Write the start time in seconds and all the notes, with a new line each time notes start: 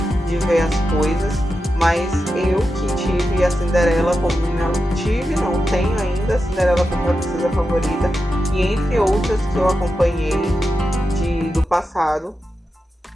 Already playing: D3 G3 D4 F4 G4 G5
0.10 G1 F3, kick, shaker
0.27 shaker
0.39 F3 G3 D4 G4, closed hi-hat, shaker
0.58 G1, low conga, shaker
0.72 G3, snare, shaker
0.89 C4, udu, shaker
1.03 B3, closed hi-hat, shaker
1.20 shaker
1.34 kick, shaker
1.50 low conga, shaker
1.64 kick, closed hi-hat, shaker
1.81 D2, snare, shaker
1.96 G3, shaker
2.13 D3, udu
2.25 F3 G3 C4 D4 C5, closed hi-hat, shaker
2.43 C2 G3, low conga, shaker
2.58 G1 G3 B5, kick, shaker
2.75 G4
2.87 F3 G3 C4 D4 G4, closed hi-hat, shaker
3.05 G1 G3, udu, low conga, shaker
3.20 F3, snare, shaker
3.36 D4, udu, shaker
3.50 closed hi-hat, shaker
3.68 shaker
3.81 D3, shaker
3.97 F3 G3 C4 D4 F4, low conga
4.12 G1, closed hi-hat, shaker
4.29 G3, kick, snare, shaker
4.43 F3, shaker
4.58 F3 G3 C4 D4 G4
4.74 G3, closed hi-hat, shaker
4.91 low conga, shaker
5.05 G1 F3, kick, shaker
5.33 F3 G3 D4, closed hi-hat, shaker
5.37 G4
5.53 G1, shaker
5.67 G3, snare, shaker
5.83 C4, udu, low conga, shaker
5.98 B3, closed hi-hat, shaker
6.16 shaker
6.29 kick, shaker
6.58 F3 G3 C4 D4 G4, kick, closed hi-hat, shaker
6.76 D2, snare, low conga, shaker
6.90 D1 F3 G3 C4 D4 G4, shaker
7.05 D3 F3 G3 C4 D4 G4, udu
7.22 closed hi-hat, shaker
7.38 G3, shaker
7.52 G1 G3, kick, shaker
7.69 G4, low conga
7.82 F3 G3 C4 D4 G4, closed hi-hat, shaker
8.00 G1 G3, udu, shaker
8.14 F3, snare, shaker
8.31 D4, udu, shaker
8.45 closed hi-hat, shaker
8.62 low conga, shaker
8.77 D3, shaker
8.92 F3 G3 C4 D4 F4
9.07 G1, closed hi-hat, shaker
9.24 G3, kick, snare, shaker
9.38 F3, shaker
9.54 F3 G3 C4 D4 G4, low conga
9.69 G3, closed hi-hat, shaker
9.87 shaker
10.00 G1 F3, kick, shaker
10.17 shaker
10.29 F3 G3 D4 G4, closed hi-hat, shaker
10.48 G1, udu, low conga, shaker
10.62 G3, snare, shaker
10.79 C4, udu, shaker
10.93 B3, closed hi-hat, shaker
11.10 shaker
11.24 D1, kick, shaker
11.41 low conga
11.55 C2 B3, kick, closed hi-hat, shaker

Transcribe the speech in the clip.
de ver as coisas mas eu que tive a Cinderela como minha. Tive, não, tenho ainda a Cinderela como minha princesa favorita. E entre outras que eu acompanhei de, do passado,